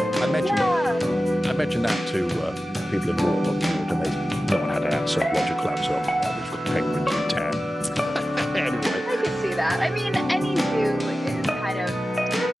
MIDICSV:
0, 0, Header, 1, 7, 480
1, 0, Start_track
1, 0, Key_signature, 2, "major"
1, 0, Tempo, 869565
1, 558, Time_signature, 4, 2, 24, 8
1, 6917, End_track
2, 0, Start_track
2, 0, Title_t, "Tonewheel organ"
2, 0, Program_c, 0, 16
2, 0, Note_on_c, 0, 71, 70
2, 0, Note_on_c, 0, 81, 63
2, 0, Note_on_c, 0, 87, 72
2, 63, Note_off_c, 0, 81, 0
2, 64, Note_off_c, 0, 71, 0
2, 78, Note_on_c, 0, 56, 69
2, 78, Note_on_c, 0, 79, 58
2, 540, Note_off_c, 0, 87, 0
2, 553, Note_off_c, 0, 56, 0
2, 553, Note_off_c, 0, 79, 0
2, 557, Note_on_c, 0, 78, 58
2, 557, Note_on_c, 0, 86, 72
2, 558, Note_on_c, 0, 55, 70
2, 2459, Note_off_c, 0, 55, 0
2, 2459, Note_off_c, 0, 86, 0
2, 2480, Note_on_c, 0, 71, 65
2, 2480, Note_on_c, 0, 88, 72
2, 4380, Note_off_c, 0, 71, 0
2, 4380, Note_off_c, 0, 88, 0
2, 4395, Note_on_c, 0, 86, 72
2, 5816, Note_off_c, 0, 78, 0
2, 5837, Note_on_c, 0, 76, 62
2, 5838, Note_on_c, 0, 70, 72
2, 6297, Note_off_c, 0, 86, 0
2, 6313, Note_off_c, 0, 70, 0
2, 6313, Note_off_c, 0, 76, 0
2, 6319, Note_on_c, 0, 71, 68
2, 6319, Note_on_c, 0, 87, 74
2, 6320, Note_on_c, 0, 81, 65
2, 6917, Note_off_c, 0, 71, 0
2, 6917, Note_off_c, 0, 81, 0
2, 6917, Note_off_c, 0, 87, 0
2, 6917, End_track
3, 0, Start_track
3, 0, Title_t, "Clean electric guitar"
3, 0, Program_c, 1, 27
3, 0, Note_on_c, 1, 72, 97
3, 303, Note_off_c, 1, 72, 0
3, 333, Note_on_c, 1, 71, 85
3, 1744, Note_off_c, 1, 71, 0
3, 2495, Note_on_c, 1, 74, 101
3, 2850, Note_off_c, 1, 74, 0
3, 2879, Note_on_c, 1, 78, 106
3, 3351, Note_off_c, 1, 78, 0
3, 3358, Note_on_c, 1, 78, 94
3, 3448, Note_off_c, 1, 78, 0
3, 3453, Note_on_c, 1, 76, 102
3, 3900, Note_off_c, 1, 76, 0
3, 3902, Note_on_c, 1, 73, 81
3, 3925, Note_off_c, 1, 73, 0
3, 3932, Note_on_c, 1, 74, 92
3, 4383, Note_off_c, 1, 74, 0
3, 4413, Note_on_c, 1, 74, 102
3, 4894, Note_on_c, 1, 69, 88
3, 4900, Note_off_c, 1, 74, 0
3, 5584, Note_off_c, 1, 69, 0
3, 6340, Note_on_c, 1, 75, 123
3, 6693, Note_off_c, 1, 75, 0
3, 6721, Note_on_c, 1, 75, 97
3, 6809, Note_off_c, 1, 75, 0
3, 6812, Note_on_c, 1, 71, 101
3, 6917, Note_off_c, 1, 71, 0
3, 6917, End_track
4, 0, Start_track
4, 0, Title_t, "Tine electric piano"
4, 0, Program_c, 2, 4
4, 0, Control_c, 2, 64, 127
4, 0, Note_on_c, 2, 54, 74
4, 0, Note_on_c, 2, 57, 67
4, 0, Note_on_c, 2, 59, 71
4, 0, Note_on_c, 2, 63, 66
4, 0, Note_on_c, 2, 69, 81
4, 71, Note_on_c, 2, 53, 77
4, 76, Note_off_c, 2, 54, 0
4, 77, Note_on_c, 2, 55, 58
4, 78, Note_off_c, 2, 57, 0
4, 81, Note_off_c, 2, 59, 0
4, 82, Note_off_c, 2, 63, 0
4, 83, Note_on_c, 2, 60, 73
4, 85, Control_c, 2, 64, 0
4, 86, Note_off_c, 2, 69, 0
4, 88, Note_on_c, 2, 63, 74
4, 93, Note_on_c, 2, 67, 84
4, 113, Note_on_c, 2, 56, 74
4, 121, Note_off_c, 2, 55, 0
4, 184, Control_c, 2, 64, 127
4, 531, Note_off_c, 2, 53, 0
4, 536, Note_off_c, 2, 60, 0
4, 539, Note_off_c, 2, 63, 0
4, 542, Note_off_c, 2, 67, 0
4, 552, Note_off_c, 2, 56, 0
4, 552, Note_on_c, 2, 52, 74
4, 557, Note_on_c, 2, 54, 53
4, 563, Note_on_c, 2, 59, 70
4, 565, Control_c, 2, 64, 0
4, 567, Note_on_c, 2, 62, 68
4, 573, Note_on_c, 2, 66, 77
4, 593, Note_on_c, 2, 55, 70
4, 601, Note_off_c, 2, 54, 0
4, 665, Control_c, 2, 64, 127
4, 1467, Note_off_c, 2, 52, 0
4, 1473, Note_off_c, 2, 59, 0
4, 1475, Note_off_c, 2, 62, 0
4, 1478, Note_off_c, 2, 66, 0
4, 1488, Note_off_c, 2, 55, 0
4, 1751, Note_on_c, 2, 52, 86
4, 1756, Note_on_c, 2, 55, 75
4, 1762, Note_on_c, 2, 59, 79
4, 1762, Note_on_c, 2, 81, 69
4, 1767, Note_on_c, 2, 62, 82
4, 1772, Note_on_c, 2, 67, 96
4, 1984, Note_off_c, 2, 81, 0
4, 2003, Note_on_c, 2, 79, 70
4, 2136, Note_off_c, 2, 79, 0
4, 2148, Note_on_c, 2, 78, 66
4, 2234, Note_off_c, 2, 78, 0
4, 2242, Note_on_c, 2, 76, 71
4, 2439, Note_off_c, 2, 52, 0
4, 2441, Note_off_c, 2, 55, 0
4, 2444, Note_off_c, 2, 59, 0
4, 2447, Note_off_c, 2, 62, 0
4, 2449, Note_off_c, 2, 67, 0
4, 2464, Note_off_c, 2, 76, 0
4, 2471, Note_on_c, 2, 52, 69
4, 2475, Note_on_c, 2, 57, 69
4, 2481, Note_on_c, 2, 59, 65
4, 2487, Control_c, 2, 64, 0
4, 2487, Note_on_c, 2, 62, 68
4, 2492, Note_on_c, 2, 66, 75
4, 2573, Control_c, 2, 64, 127
4, 3387, Note_off_c, 2, 52, 0
4, 3389, Note_off_c, 2, 57, 0
4, 3392, Note_off_c, 2, 59, 0
4, 3395, Note_off_c, 2, 62, 0
4, 3397, Note_off_c, 2, 66, 0
4, 3671, Note_on_c, 2, 52, 72
4, 3676, Note_on_c, 2, 57, 66
4, 3681, Note_on_c, 2, 59, 68
4, 3686, Note_on_c, 2, 62, 65
4, 3691, Note_on_c, 2, 66, 81
4, 4359, Note_off_c, 2, 52, 0
4, 4361, Note_off_c, 2, 57, 0
4, 4364, Note_off_c, 2, 59, 0
4, 4366, Note_off_c, 2, 62, 0
4, 4369, Note_off_c, 2, 66, 0
4, 4391, Note_on_c, 2, 54, 72
4, 4396, Note_on_c, 2, 57, 66
4, 4401, Note_on_c, 2, 60, 70
4, 4405, Note_on_c, 2, 62, 70
4, 4407, Control_c, 2, 64, 0
4, 4412, Note_on_c, 2, 69, 81
4, 4513, Control_c, 2, 64, 127
4, 5307, Note_off_c, 2, 54, 0
4, 5309, Note_off_c, 2, 57, 0
4, 5312, Note_off_c, 2, 60, 0
4, 5314, Note_off_c, 2, 62, 0
4, 5317, Note_off_c, 2, 69, 0
4, 5590, Note_on_c, 2, 54, 93
4, 5596, Note_on_c, 2, 57, 81
4, 5601, Note_on_c, 2, 60, 82
4, 5606, Note_on_c, 2, 62, 82
4, 5612, Note_on_c, 2, 66, 96
4, 5828, Note_on_c, 2, 52, 99
4, 5833, Note_off_c, 2, 60, 0
4, 5834, Note_off_c, 2, 54, 0
4, 5835, Note_on_c, 2, 58, 92
4, 5837, Note_off_c, 2, 57, 0
4, 5839, Note_off_c, 2, 62, 0
4, 5840, Note_on_c, 2, 60, 92
4, 5845, Note_off_c, 2, 66, 0
4, 5846, Note_on_c, 2, 62, 90
4, 5847, Control_c, 2, 64, 0
4, 5851, Note_on_c, 2, 67, 101
4, 5936, Control_c, 2, 64, 127
4, 6289, Note_off_c, 2, 52, 0
4, 6293, Note_off_c, 2, 58, 0
4, 6295, Note_off_c, 2, 60, 0
4, 6298, Note_off_c, 2, 62, 0
4, 6301, Note_off_c, 2, 67, 0
4, 6312, Note_on_c, 2, 54, 76
4, 6318, Note_on_c, 2, 57, 70
4, 6322, Note_on_c, 2, 59, 70
4, 6325, Control_c, 2, 64, 0
4, 6328, Note_on_c, 2, 63, 72
4, 6333, Note_on_c, 2, 69, 83
4, 6407, Control_c, 2, 64, 127
4, 6917, Note_off_c, 2, 54, 0
4, 6917, Note_off_c, 2, 57, 0
4, 6917, Note_off_c, 2, 59, 0
4, 6917, Note_off_c, 2, 63, 0
4, 6917, Note_off_c, 2, 69, 0
4, 6917, End_track
5, 0, Start_track
5, 0, Title_t, "Horn section"
5, 0, Program_c, 3, 61
5, 2475, Note_on_c, 3, 47, 75
5, 2475, Note_on_c, 3, 57, 74
5, 2476, Note_on_c, 3, 52, 74
5, 2476, Note_on_c, 3, 64, 81
5, 4135, Note_off_c, 3, 47, 0
5, 4135, Note_off_c, 3, 52, 0
5, 4135, Note_off_c, 3, 57, 0
5, 4135, Note_off_c, 3, 64, 0
5, 4395, Note_on_c, 3, 50, 73
5, 4396, Note_on_c, 3, 54, 80
5, 4396, Note_on_c, 3, 60, 69
5, 4396, Note_on_c, 3, 66, 86
5, 5575, Note_off_c, 3, 50, 0
5, 5575, Note_off_c, 3, 54, 0
5, 5575, Note_off_c, 3, 60, 0
5, 5575, Note_off_c, 3, 66, 0
5, 5838, Note_on_c, 3, 52, 71
5, 5838, Note_on_c, 3, 55, 71
5, 5838, Note_on_c, 3, 62, 67
5, 5838, Note_on_c, 3, 67, 77
5, 6073, Note_off_c, 3, 52, 0
5, 6073, Note_off_c, 3, 55, 0
5, 6073, Note_off_c, 3, 62, 0
5, 6073, Note_off_c, 3, 67, 0
5, 6316, Note_on_c, 3, 54, 78
5, 6316, Note_on_c, 3, 59, 79
5, 6316, Note_on_c, 3, 63, 76
5, 6316, Note_on_c, 3, 71, 86
5, 6917, Note_off_c, 3, 54, 0
5, 6917, Note_off_c, 3, 59, 0
5, 6917, Note_off_c, 3, 63, 0
5, 6917, Note_off_c, 3, 71, 0
5, 6917, End_track
6, 0, Start_track
6, 0, Title_t, "Fingered electric bass"
6, 0, Program_c, 4, 33
6, 0, Note_on_c, 4, 33, 92
6, 73, Note_off_c, 4, 33, 0
6, 84, Note_on_c, 4, 29, 110
6, 299, Note_off_c, 4, 29, 0
6, 471, Note_on_c, 4, 29, 87
6, 553, Note_off_c, 4, 29, 0
6, 562, Note_on_c, 4, 28, 120
6, 1018, Note_off_c, 4, 28, 0
6, 1277, Note_on_c, 4, 30, 93
6, 1496, Note_off_c, 4, 30, 0
6, 1522, Note_on_c, 4, 28, 107
6, 1738, Note_off_c, 4, 28, 0
6, 1910, Note_on_c, 4, 31, 85
6, 2125, Note_off_c, 4, 31, 0
6, 2147, Note_on_c, 4, 30, 93
6, 2231, Note_off_c, 4, 30, 0
6, 2241, Note_on_c, 4, 37, 99
6, 2480, Note_off_c, 4, 37, 0
6, 2480, Note_on_c, 4, 38, 109
6, 2937, Note_off_c, 4, 38, 0
6, 3200, Note_on_c, 4, 37, 93
6, 3441, Note_off_c, 4, 37, 0
6, 3441, Note_on_c, 4, 35, 103
6, 3658, Note_off_c, 4, 35, 0
6, 3827, Note_on_c, 4, 38, 89
6, 3911, Note_off_c, 4, 38, 0
6, 3922, Note_on_c, 4, 37, 106
6, 4138, Note_off_c, 4, 37, 0
6, 4308, Note_on_c, 4, 37, 91
6, 4391, Note_off_c, 4, 37, 0
6, 4400, Note_on_c, 4, 38, 107
6, 4857, Note_off_c, 4, 38, 0
6, 5117, Note_on_c, 4, 36, 90
6, 5335, Note_off_c, 4, 36, 0
6, 5362, Note_on_c, 4, 35, 108
6, 5578, Note_off_c, 4, 35, 0
6, 5748, Note_on_c, 4, 38, 92
6, 5832, Note_off_c, 4, 38, 0
6, 5844, Note_on_c, 4, 36, 103
6, 6059, Note_off_c, 4, 36, 0
6, 6226, Note_on_c, 4, 33, 89
6, 6310, Note_off_c, 4, 33, 0
6, 6320, Note_on_c, 4, 35, 116
6, 6777, Note_off_c, 4, 35, 0
6, 6917, End_track
7, 0, Start_track
7, 0, Title_t, "Drums"
7, 72, Note_on_c, 9, 51, 55
7, 79, Note_on_c, 9, 26, 66
7, 79, Note_on_c, 9, 82, 62
7, 91, Note_on_c, 9, 38, 104
7, 127, Note_off_c, 9, 51, 0
7, 134, Note_off_c, 9, 26, 0
7, 134, Note_off_c, 9, 82, 0
7, 146, Note_off_c, 9, 38, 0
7, 229, Note_on_c, 9, 82, 50
7, 284, Note_off_c, 9, 82, 0
7, 313, Note_on_c, 9, 51, 69
7, 318, Note_on_c, 9, 36, 89
7, 368, Note_off_c, 9, 51, 0
7, 373, Note_off_c, 9, 36, 0
7, 470, Note_on_c, 9, 82, 47
7, 525, Note_off_c, 9, 82, 0
7, 555, Note_on_c, 9, 51, 73
7, 559, Note_on_c, 9, 36, 112
7, 565, Note_on_c, 9, 82, 67
7, 610, Note_off_c, 9, 51, 0
7, 615, Note_off_c, 9, 36, 0
7, 620, Note_off_c, 9, 82, 0
7, 697, Note_on_c, 9, 82, 48
7, 752, Note_off_c, 9, 82, 0
7, 793, Note_on_c, 9, 51, 58
7, 795, Note_on_c, 9, 82, 48
7, 802, Note_on_c, 9, 36, 103
7, 848, Note_off_c, 9, 51, 0
7, 850, Note_off_c, 9, 82, 0
7, 858, Note_off_c, 9, 36, 0
7, 939, Note_on_c, 9, 82, 55
7, 947, Note_on_c, 9, 51, 34
7, 995, Note_off_c, 9, 82, 0
7, 1002, Note_off_c, 9, 51, 0
7, 1034, Note_on_c, 9, 51, 73
7, 1041, Note_on_c, 9, 26, 65
7, 1041, Note_on_c, 9, 82, 68
7, 1049, Note_on_c, 9, 38, 118
7, 1089, Note_off_c, 9, 51, 0
7, 1096, Note_off_c, 9, 26, 0
7, 1096, Note_off_c, 9, 82, 0
7, 1104, Note_off_c, 9, 38, 0
7, 1179, Note_on_c, 9, 82, 47
7, 1234, Note_off_c, 9, 82, 0
7, 1266, Note_on_c, 9, 51, 48
7, 1276, Note_on_c, 9, 36, 81
7, 1276, Note_on_c, 9, 82, 52
7, 1321, Note_off_c, 9, 51, 0
7, 1331, Note_off_c, 9, 36, 0
7, 1331, Note_off_c, 9, 82, 0
7, 1413, Note_on_c, 9, 82, 47
7, 1417, Note_on_c, 9, 51, 36
7, 1468, Note_off_c, 9, 82, 0
7, 1472, Note_off_c, 9, 51, 0
7, 1516, Note_on_c, 9, 51, 71
7, 1520, Note_on_c, 9, 36, 84
7, 1522, Note_on_c, 9, 82, 70
7, 1571, Note_off_c, 9, 51, 0
7, 1575, Note_off_c, 9, 36, 0
7, 1578, Note_off_c, 9, 82, 0
7, 1665, Note_on_c, 9, 82, 45
7, 1720, Note_off_c, 9, 82, 0
7, 1755, Note_on_c, 9, 82, 45
7, 1758, Note_on_c, 9, 36, 97
7, 1763, Note_on_c, 9, 51, 59
7, 1811, Note_off_c, 9, 82, 0
7, 1813, Note_off_c, 9, 36, 0
7, 1819, Note_off_c, 9, 51, 0
7, 1901, Note_on_c, 9, 51, 35
7, 1905, Note_on_c, 9, 82, 46
7, 1957, Note_off_c, 9, 51, 0
7, 1961, Note_off_c, 9, 82, 0
7, 1991, Note_on_c, 9, 51, 53
7, 2001, Note_on_c, 9, 26, 62
7, 2001, Note_on_c, 9, 82, 61
7, 2010, Note_on_c, 9, 38, 108
7, 2047, Note_off_c, 9, 51, 0
7, 2056, Note_off_c, 9, 26, 0
7, 2056, Note_off_c, 9, 82, 0
7, 2065, Note_off_c, 9, 38, 0
7, 2148, Note_on_c, 9, 82, 49
7, 2203, Note_off_c, 9, 82, 0
7, 2234, Note_on_c, 9, 51, 66
7, 2239, Note_on_c, 9, 82, 44
7, 2289, Note_off_c, 9, 51, 0
7, 2295, Note_off_c, 9, 82, 0
7, 2374, Note_on_c, 9, 51, 33
7, 2383, Note_on_c, 9, 36, 91
7, 2388, Note_on_c, 9, 82, 49
7, 2429, Note_off_c, 9, 51, 0
7, 2439, Note_off_c, 9, 36, 0
7, 2443, Note_off_c, 9, 82, 0
7, 2473, Note_on_c, 9, 51, 72
7, 2478, Note_on_c, 9, 36, 111
7, 2485, Note_on_c, 9, 82, 68
7, 2528, Note_off_c, 9, 51, 0
7, 2533, Note_off_c, 9, 36, 0
7, 2541, Note_off_c, 9, 82, 0
7, 2616, Note_on_c, 9, 82, 46
7, 2671, Note_off_c, 9, 82, 0
7, 2712, Note_on_c, 9, 51, 55
7, 2714, Note_on_c, 9, 82, 47
7, 2721, Note_on_c, 9, 36, 107
7, 2767, Note_off_c, 9, 51, 0
7, 2769, Note_off_c, 9, 82, 0
7, 2776, Note_off_c, 9, 36, 0
7, 2861, Note_on_c, 9, 82, 53
7, 2916, Note_off_c, 9, 82, 0
7, 2950, Note_on_c, 9, 51, 70
7, 2959, Note_on_c, 9, 26, 67
7, 2959, Note_on_c, 9, 82, 65
7, 2965, Note_on_c, 9, 38, 121
7, 3006, Note_off_c, 9, 51, 0
7, 3014, Note_off_c, 9, 26, 0
7, 3014, Note_off_c, 9, 82, 0
7, 3021, Note_off_c, 9, 38, 0
7, 3100, Note_on_c, 9, 82, 48
7, 3155, Note_off_c, 9, 82, 0
7, 3184, Note_on_c, 9, 46, 42
7, 3184, Note_on_c, 9, 51, 51
7, 3239, Note_off_c, 9, 46, 0
7, 3239, Note_off_c, 9, 51, 0
7, 3332, Note_on_c, 9, 82, 46
7, 3335, Note_on_c, 9, 51, 36
7, 3387, Note_off_c, 9, 82, 0
7, 3390, Note_off_c, 9, 51, 0
7, 3436, Note_on_c, 9, 51, 70
7, 3439, Note_on_c, 9, 36, 85
7, 3442, Note_on_c, 9, 82, 69
7, 3491, Note_off_c, 9, 51, 0
7, 3494, Note_off_c, 9, 36, 0
7, 3497, Note_off_c, 9, 82, 0
7, 3586, Note_on_c, 9, 82, 47
7, 3641, Note_off_c, 9, 82, 0
7, 3677, Note_on_c, 9, 82, 48
7, 3678, Note_on_c, 9, 36, 101
7, 3683, Note_on_c, 9, 51, 57
7, 3732, Note_off_c, 9, 82, 0
7, 3733, Note_off_c, 9, 36, 0
7, 3738, Note_off_c, 9, 51, 0
7, 3826, Note_on_c, 9, 82, 47
7, 3881, Note_off_c, 9, 82, 0
7, 3910, Note_on_c, 9, 51, 53
7, 3922, Note_on_c, 9, 26, 62
7, 3922, Note_on_c, 9, 82, 65
7, 3928, Note_on_c, 9, 38, 112
7, 3965, Note_off_c, 9, 51, 0
7, 3977, Note_off_c, 9, 26, 0
7, 3977, Note_off_c, 9, 82, 0
7, 3983, Note_off_c, 9, 38, 0
7, 4070, Note_on_c, 9, 82, 49
7, 4125, Note_off_c, 9, 82, 0
7, 4153, Note_on_c, 9, 51, 66
7, 4156, Note_on_c, 9, 36, 95
7, 4209, Note_off_c, 9, 51, 0
7, 4212, Note_off_c, 9, 36, 0
7, 4310, Note_on_c, 9, 82, 47
7, 4366, Note_off_c, 9, 82, 0
7, 4393, Note_on_c, 9, 51, 69
7, 4398, Note_on_c, 9, 36, 117
7, 4406, Note_on_c, 9, 82, 68
7, 4448, Note_off_c, 9, 51, 0
7, 4453, Note_off_c, 9, 36, 0
7, 4461, Note_off_c, 9, 82, 0
7, 4538, Note_on_c, 9, 82, 44
7, 4593, Note_off_c, 9, 82, 0
7, 4632, Note_on_c, 9, 51, 64
7, 4637, Note_on_c, 9, 82, 46
7, 4641, Note_on_c, 9, 36, 103
7, 4688, Note_off_c, 9, 51, 0
7, 4693, Note_off_c, 9, 82, 0
7, 4696, Note_off_c, 9, 36, 0
7, 4783, Note_on_c, 9, 82, 53
7, 4838, Note_off_c, 9, 82, 0
7, 4872, Note_on_c, 9, 51, 68
7, 4881, Note_on_c, 9, 26, 65
7, 4881, Note_on_c, 9, 82, 68
7, 4887, Note_on_c, 9, 38, 126
7, 4927, Note_off_c, 9, 51, 0
7, 4936, Note_off_c, 9, 26, 0
7, 4936, Note_off_c, 9, 82, 0
7, 4942, Note_off_c, 9, 38, 0
7, 5021, Note_on_c, 9, 82, 44
7, 5076, Note_off_c, 9, 82, 0
7, 5104, Note_on_c, 9, 46, 47
7, 5104, Note_on_c, 9, 51, 50
7, 5115, Note_on_c, 9, 36, 84
7, 5159, Note_off_c, 9, 46, 0
7, 5159, Note_off_c, 9, 51, 0
7, 5170, Note_off_c, 9, 36, 0
7, 5253, Note_on_c, 9, 82, 48
7, 5255, Note_on_c, 9, 51, 35
7, 5308, Note_off_c, 9, 82, 0
7, 5310, Note_off_c, 9, 51, 0
7, 5356, Note_on_c, 9, 51, 74
7, 5359, Note_on_c, 9, 36, 85
7, 5363, Note_on_c, 9, 82, 75
7, 5411, Note_off_c, 9, 51, 0
7, 5415, Note_off_c, 9, 36, 0
7, 5418, Note_off_c, 9, 82, 0
7, 5507, Note_on_c, 9, 82, 47
7, 5563, Note_off_c, 9, 82, 0
7, 5596, Note_on_c, 9, 82, 46
7, 5598, Note_on_c, 9, 36, 99
7, 5602, Note_on_c, 9, 51, 60
7, 5651, Note_off_c, 9, 82, 0
7, 5653, Note_off_c, 9, 36, 0
7, 5657, Note_off_c, 9, 51, 0
7, 5747, Note_on_c, 9, 82, 47
7, 5802, Note_off_c, 9, 82, 0
7, 5830, Note_on_c, 9, 51, 55
7, 5842, Note_on_c, 9, 26, 62
7, 5842, Note_on_c, 9, 82, 61
7, 5848, Note_on_c, 9, 38, 112
7, 5885, Note_off_c, 9, 51, 0
7, 5897, Note_off_c, 9, 26, 0
7, 5897, Note_off_c, 9, 82, 0
7, 5904, Note_off_c, 9, 38, 0
7, 5989, Note_on_c, 9, 82, 49
7, 6044, Note_off_c, 9, 82, 0
7, 6073, Note_on_c, 9, 51, 69
7, 6128, Note_off_c, 9, 51, 0
7, 6223, Note_on_c, 9, 36, 96
7, 6230, Note_on_c, 9, 82, 48
7, 6279, Note_off_c, 9, 36, 0
7, 6285, Note_off_c, 9, 82, 0
7, 6315, Note_on_c, 9, 51, 69
7, 6319, Note_on_c, 9, 36, 113
7, 6327, Note_on_c, 9, 82, 67
7, 6370, Note_off_c, 9, 51, 0
7, 6374, Note_off_c, 9, 36, 0
7, 6382, Note_off_c, 9, 82, 0
7, 6458, Note_on_c, 9, 82, 47
7, 6513, Note_off_c, 9, 82, 0
7, 6554, Note_on_c, 9, 51, 60
7, 6556, Note_on_c, 9, 82, 47
7, 6562, Note_on_c, 9, 36, 103
7, 6609, Note_off_c, 9, 51, 0
7, 6611, Note_off_c, 9, 82, 0
7, 6617, Note_off_c, 9, 36, 0
7, 6702, Note_on_c, 9, 82, 54
7, 6758, Note_off_c, 9, 82, 0
7, 6794, Note_on_c, 9, 51, 69
7, 6802, Note_on_c, 9, 26, 71
7, 6802, Note_on_c, 9, 82, 72
7, 6809, Note_on_c, 9, 38, 124
7, 6849, Note_off_c, 9, 51, 0
7, 6858, Note_off_c, 9, 26, 0
7, 6858, Note_off_c, 9, 82, 0
7, 6864, Note_off_c, 9, 38, 0
7, 6917, End_track
0, 0, End_of_file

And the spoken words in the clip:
I mentioned yeah. that. I mentioned that to uh, people in Bourton on the Water, and they no one had an answer, logical answer of why they've got penguins in town. anyway, I could see that. I mean, any zoo is kind of.